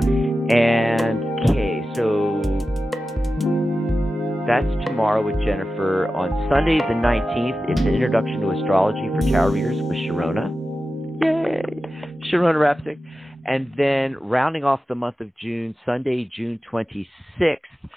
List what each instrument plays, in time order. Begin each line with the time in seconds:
0.00 tine electric piano D#3 A#3, analog synth pad D#4 A#4 C5 G5, kick, closed hi-hat
0.04 tine electric piano C4 G4
0.50 closed hi-hat
0.99 cross-stick, closed hi-hat
1.47 kick, closed hi-hat
1.95 closed hi-hat
2.44 kick, closed hi-hat
2.60 closed hi-hat
2.68 kick
2.76 closed hi-hat
2.92 cross-stick, closed hi-hat
3.08 closed hi-hat
3.16 kick
3.25 closed hi-hat
3.37 tine electric piano D#3 G#3, analog synth pad G#4 F5, closed hi-hat
3.43 tine electric piano C4 F4
3.89 kick
4.62 kick
4.86 cross-stick
5.34 kick
6.31 tine electric piano G#5, kick
6.55 clean electric guitar G#3 F4, tine electric piano G5, kick
6.79 clean electric guitar D4 A#4, tine electric piano F5, cross-stick
7.03 clean electric guitar C4 G#4, tine electric piano D#5, kick
7.28 tine electric piano F5
7.68 tine electric piano D#3
7.74 tine electric piano A#3, analog synth pad D#4 A#4 C5 G5, kick, snare
7.80 tine electric piano C4
7.85 tine electric piano G4
9.13 tine electric piano D#3
9.19 tine electric piano A#3, kick, crash
9.25 tine electric piano C4
9.31 tine electric piano G4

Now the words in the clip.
And okay, so that's tomorrow with Jennifer. On Sunday the 19th, it's an introduction to astrology for tarot readers with Sharona. Yay! Sharona Rapsick. And then rounding off the month of June, Sunday, June 26th,